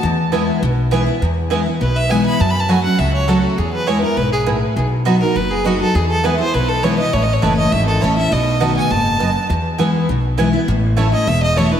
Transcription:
<<
  \new Staff \with { instrumentName = "Fiddle" } { \time 4/4 \key e \major \tempo 4 = 203 r1 | r2 b'8 e''8 gis''8 b''8 | \tuplet 3/2 { a''8 b''8 a''8 } gis''8 fis''8 e''8 cis''8 a'8 fis'8 | gis'8 b'8 cis''8 ais'8 b'8 gis'8 r4 |
r4. ais'8 b'8 gis'8 fis'8 a'8 | gis'8 a'8 b'8 c''8 b'8 a'8 cis''8 dis''8 | \tuplet 3/2 { cis''8 dis''8 cis''8 } b'8 dis''8 e''8 a'8 cis''8 e''8 | dis''4. gis''8 a''2 |
r1 | r4. dis''8 e''8 dis''8 cis''8 b'8 | }
  \new Staff \with { instrumentName = "Mandolin" } { \time 4/4 \key e \major r4 <b e' b' gis''>8 r4. <b e' b' gis''>8 r8 | r4 <b e' b' gis''>8 r4. <b e' b' gis''>8 r8 | r4 <a fis' cis'' fis''>8 r4. <a fis' cis'' fis''>8 r8 | r4 <b e' b' gis''>8 r4. <b e' b' gis''>8 r8 |
r4 <b fis' dis'' b''>8 r4. <b fis' dis'' b''>8 r8 | r4 <b e' b' gis''>8 r4. <b e' b' gis''>8 r8 | r4 <a e' cis'' a''>8 r4. <a e' cis'' a''>8 r8 | r4 <b fis' dis'' a''>8 r4. <b fis' dis'' a''>8 r8 |
r4 <b e' b' gis''>8 r4. <b e' b' gis''>8 r8 | r4 <a e' cis'' a''>8 r4. <a e' cis'' a''>8 r8 | }
  \new Staff \with { instrumentName = "Steel-string acoustic guitar" } { \time 4/4 \key e \major << { r4 <e gis b e'>4 r4 <e gis b e'>8 <b e'>8 | r4 <e gis b e'>8 <b e'>8 r4 <e gis b e'>4 | r4 <fis a cis' fis'>8 <cis' fis'>8 r4 <fis a cis' fis'>4 | r4 <e gis b e'>8 <b e'>8 r2 |
r4 <fis b dis' fis'>8 <dis' fis'>8 r4 <fis b dis' fis'>8 <dis' fis'>8 | r4 <e gis b e'>8 <b e'>8 r4 <e gis b e'>8 <b e'>8 | r4 <e a cis' e'>4 r4 <e a cis' e'>8 <cis' e'>8 | r4 <dis a b fis'>4 r2 |
r4 <e gis b e'>4 r4 <e gis b e'>8 <b e'>8 | r4 <e a cis' e'>8 <cis' e'>8 r4 <e a cis' e'>8 <cis' e'>8 | } \\ { e,2 b,2 | e,2 b,2 | fis,2 cis2 | e,2 gis,4 a,4 |
b,2 fis,2 | e,2 b,2 | a,2 e,2 | b,2 gis,4 fis,4 |
e,2 b,2 | a,2 e,2 | } >> }
  \new Staff \with { instrumentName = "Upright bass" } { \clef bass \time 4/4 \key e \major e,2 b,,2 | e,2 b,,2 | fis,2 cis,2 | e,2 b,,2 |
b,,2 fis,,2 | e,2 b,,2 | a,,4 fis,,4 gis,,4 a,,4 | b,,2 fis,,2 |
e,2 b,,2 | a,,2 e,,2 | }
>>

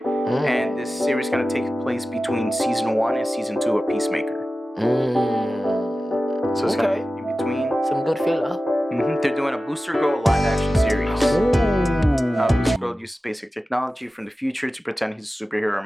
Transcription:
<<
  \new Staff \with { instrumentName = "Flute" } { \time 4/4 \key g \major \tempo 4 = 94 g''8 r16 e''16 r8 d''16 r4. e''16 r16 e''16 | g''8 r16 e''16 r8 d''16 r2 r16 | g''8 r16 e''16 r8 d''16 r4. e''16 r16 e''16 | g''8 r16 e''16 r8 d''16 r2 r16 |
g''8 r16 e''16 r8 d''16 r4. e''16 r16 e''16 | }
  \new Staff \with { instrumentName = "Grand piano" } { \time 4/4 \key g \major <b d' g' a'>8. <b d' g' a'>8. <b d' g' a'>8 <g, b e' g' b'>4. <g, b e' g' b'>16 r16 | <d' e' g' c''>8. <d' e' g' c''>8. <d' e' g' c''>8 <d' e' fis' a'>4. <d' e' fis' a'>16 r16 | <b d' g' a'>8. <b d' g' a'>8. <b d' g' a'>8 <g, b e' g' b'>4. <g, b e' g' b'>16 r16 | <d' e' g' c''>8. <d' e' g' c''>8. <d' e' g' c''>8 <d' e' fis' a'>4. <d' e' fis' a'>16 r16 |
<b d' g' a'>8. <b d' g' a'>8. <b d' g' a'>8 <b e' g' b'>4. <b e' g' b'>16 r16 | }
  \new Staff \with { instrumentName = "Analog synth bass" } { \clef bass \time 4/4 \key g \major r1 | r1 | r1 | r1 |
g,,8. a,,8. fis,,8 g,,4 r8 b,,8 | }
  \new DrumStaff \with { instrumentName = "Drums" } \drummode { \time 4/4 r4 r4 r4 r4 | r4 r4 r4 r4 | r4 r4 r4 r4 | r4 r4 r4 r4 |
<cymc hh bd>8 hh16 bd16 hh8 <hh sn>8 <hh bd>8 hh16 bd16 hh8 <hh bd>16 sn16 | }
>>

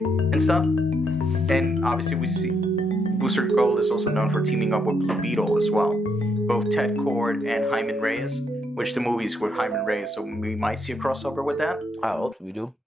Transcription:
<<
  \new Staff \with { instrumentName = "Marimba" } { \time 7/8 \key fis \dorian \tempo 4 = 103 r8 dis'8 r4. e'8 r8 | r2 r8 gis'8 r8 | r8 fis'8 r4. gis'8 r8 | r2 r8 cis''8 r8 |
r2 r8 e''8 r8 | r2 a'4 r8 | }
  \new Staff \with { instrumentName = "Marimba" } { \time 7/8 \key fis \dorian fis,16 dis8 dis16 dis'16 dis16 b16 dis16 fis,16 e8 e16 e'16 e16 | e16 fis16 fis'16 fis16 fis'16 fis16 gis16 fis16 gis16 fis'8 fis'16 gis'16 gis16 | d16 fis8 fis16 fis'16 fis16 cis'16 fis16 e16 gis8 gis16 gis'16 gis16 | a,16 gis16 gis'16 gis16 gis'16 gis16 cis'16 gis16 cis'16 gis'8 gis'16 cis''16 cis'16 |
cis16 b16 b'16 b16 b'16 b16 e'16 b16 e'16 b'8 b'16 e''16 e'16 | fis,8 cis8 a8 e'8. r16 e'8 a8 | }
>>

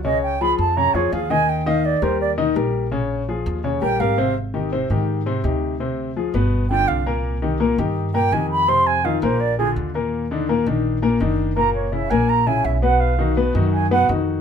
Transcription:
<<
  \new Staff \with { instrumentName = "Flute" } { \time 4/4 \key ees \major \tempo 4 = 167 ees''8 g''8 ces'''8 a''8 bes''8 des''8 f''8 aes''8 | g''8 f''8 d''8 c''8 d''8 r4. | r2 r8 g''8 f''4 | r1 |
r2 r8 g''8 f''8. r16 | r2 r8 g''8 aes''8 ces'''8 | c'''8 aes''8 f''8 c''8 d''8 aes'8 r4 | r1 |
bes''8 des''8 fes''8 aes''8 bes''8 aes''8 fes''8 ges''8 | f''4 r4 aes''8 fis''8 r4 | }
  \new Staff \with { instrumentName = "Grand piano" } { \time 4/4 \key ees \major <des des' des''>4 <f f' aes'>4 <des des' des''>8 <f f' aes'>8 <f f' aes'>8 <ees ees' ees''>8~ | <ees ees' ees''>8 <ees ees' ees''>4 <g g' bes'>4 <ees ees' ees''>8 <g g' bes'>4 | <des des' des''>4 <f f' aes'>4 <des des' des''>8 <g g' bes'>8 <g g' bes'>8 <c c' c''>8 | r8 <ees ees' g'>8 <c c' c''>8 <ees ees' g'>4 <c c' c''>8 <c ees' g'>4 |
<c c' c''>4 <f f' aes'>8 <ces ces' ces''>4 <d d' f'>4 <bes, bes bes'>8~ | <bes, bes bes'>8 <ees ees' g'>8 <bes, bes bes'>8 <ees ees' g'>4 <bes, bes bes'>8 <ees ees' g'>4 | <c c' c''>4 <ees ees' f'>8 <bes, bes bes'>4 <d d' f'>4 <bes, bes bes'>8~ | <bes, bes bes'>8 <d d' ees'>8 <bes, bes bes'>8 <ees d' ees'>4 <bes, bes bes'>8 <ees d' ees'>4 |
<bes, bes bes'>4 <des des' fes'>8 <bes, bes bes'>4 <des des' fes'>4 <ces ces' ces''>8~ | <ces ces' ces''>8 <dis dis' fis'>8 <b, b b'>8 <dis dis' fis'>4 <b, b b'>8 <dis dis' fis'>4 | }
  \new Staff \with { instrumentName = "Upright bass" } { \clef bass \time 4/4 \key ees \major des,4. f,4 f,8 ees,4~ | ees,4. ees,4. bes,,4~ | bes,,4. ees,4 bes,,8 aes,,4~ | aes,,4. aes,4. d,4~ |
d,4. g,,4. c,4~ | c,4. g,4. f,4~ | f,4. bes,,4. ees,4~ | ees,4. bes,,4. ges,,4~ |
ges,,4. bes,,4. ces,4~ | ces,4. fis,4. f,4 | }
>>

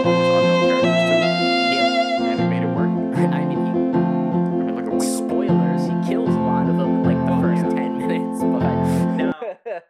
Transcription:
<<
  \new Staff \with { instrumentName = "Violin" } { \time 4/4 \key f \major \tempo 4 = 77 c''4 e''8 f''4. r4 | r1 | r1 | }
  \new Staff \with { instrumentName = "Steel-string acoustic guitar" } { \time 4/4 \key f \major <bes, f bes c' f'>8 <f bes c' f'>16 <bes c' f'>16 <bes, f bes c' f'>8 <f bes c' f'>16 <bes c' f'>8 <bes c' f'>8 <bes c' f'>16 <bes, f bes c' f'>8 <f a c' f'>16 <a c' f'>16 | <d f a c' f'>8 <f a c' f'>16 <a c' f'>16 <d f a c' f'>8 <f a c' f'>16 <a c' f'>8 <a c' f'>8 <a c' f'>16 <d f a c' f'>8 <f a c' f'>16 <a c' f'>16 | <f, c f a c' a'>8 <f a c' a'>16 <f a c' a'>16 <f, c f a c' a'>8 <f a c' a'>16 <f a c' a'>8 <f a c' a'>8 <f a c' a'>16 <f, c f a c' a'>8 <f a c' a'>16 <f a c' a'>16 | }
>>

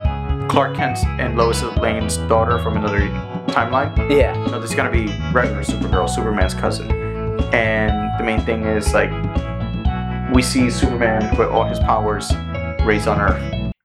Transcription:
<<
  \new Staff \with { instrumentName = "Clean electric guitar" } { \time 4/4 \key a \major \tempo 4 = 122 gis'4 b'8 fis'8 gis'4 b'8 dis''8 | b'4 cis''8 a'8 b'4 cis''8 e''8 | a'4 cis''8 gis'8 r4 cis''8 e''8 | fis''4 e''8 cis''8 a'4 cis''8 e''8 |
fis''4 e''8 cis''8 gis'4 cis''8 e''8 | fis''4 e''8 cis''8 fis'4 b'8 dis''8 | fis''4 e''8 cis''8 gis'4 cis''8 e''8 | }
  \new Staff \with { instrumentName = "Clean electric guitar" } { \time 4/4 \key a \major << { b8 gis'4. e'8 a16 b8. cis'8 | g'4. cis'16 e'16 cis'4 e'8 cis'8 | <e cis' e' gis'>8 fis'16 gis'4~ gis'16 cis'16 e'16 cis'4. | r8 e'8 a4 e'8 a8 cis'16 e'16 r8 |
e'8 cis'8 e'8 cis'8 e'8 gis'8 e'8 r8 | <e a e' fis'>8 e'8 a8 e'8 a8 cis'16 e'16 fis'8 r8 | e'8 cis'8 e'8 cis'8 cis'16 e'16 gis'8 cis'16 e'16 r8 | } \\ { <cis e>4. e4. gis,8 e,8~ | e,4 e4. b,4 e,8 | a,4. e4. gis,8 a,8 | b,4. a,4. fis8 r8 |
r4 e4. e4 a,8 | b,4. e4. fis,8 a,8~ | a,4 e4. e4 a,8 | } >> }
  \new Staff \with { instrumentName = "Fingered electric bass" } { \clef bass \time 4/4 \key a \major cis,8 cis4. cis,4. e,8 | e,2 b,,8 r4. | a,,8 a,4. a,,8 dis,8 cis,8 b,,8 | b,,4 b,,8 a,,8 a,,4 a,,8 a,,8~ |
a,,4 e,4 gis,,4 bes,,4 | b,,4 b,,8 b,,8 b,,4 gis,,8 a,,8~ | a,,4 e,4 gis,,8 dis,8 cis,8 b,,8 | }
  \new DrumStaff \with { instrumentName = "Drums" } \drummode { \time 4/4 <bd tomfh>8 bd16 tomfh16 <sn tomfh>8 <tomfh toml>16 tomfh16 <bd tomfh>8 tomfh16 toml16 r8 <bd tomfh toml>16 <tomfh toml>16 | tomfh8. tomfh16 tomfh8 <tomfh toml>16 tomfh16 <bd tomfh>8 tomfh16 toml16 sn16 tomfh16 tomfh16 tomfh16 | <bd tomfh>8 bd16 tomfh16 <sn tomfh>8 <tomfh toml>16 tomfh16 <bd tomfh>8 tomfh16 toml16 sn8 sn16 sn16 | <bd tomfh>4 bd8 tomfh8 <bd tomfh>16 tomfh8 tomfh16 <bd sn tomfh>16 tomfh16 tomfh16 toml16 |
<bd tomfh>16 tomfh16 tomfh8 <bd sn>8 tomfh8 <bd tomfh>16 tomfh8 <tomfh toml>16 <bd sn tomfh toml>16 tomfh16 tomfh16 toml16 | <bd tomfh>4 bd8 tomfh8 <bd tomfh>16 tomfh8 tomfh16 <bd sn tomfh>16 tomfh16 tomfh16 toml16 | <bd tomfh>16 tomfh16 tomfh8 <bd sn>8 tomfh8 <bd tomfh>16 tomfh8 <tomfh toml>16 <bd sn tomfh toml>16 tomfh16 tomfh16 toml16 | }
>>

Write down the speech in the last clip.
Clark Kent and Lois Lane's daughter from another timeline. Yeah. No, this is gonna be regular Supergirl, Superman's cousin. And the main thing is like we see Superman with all his powers raised on Earth.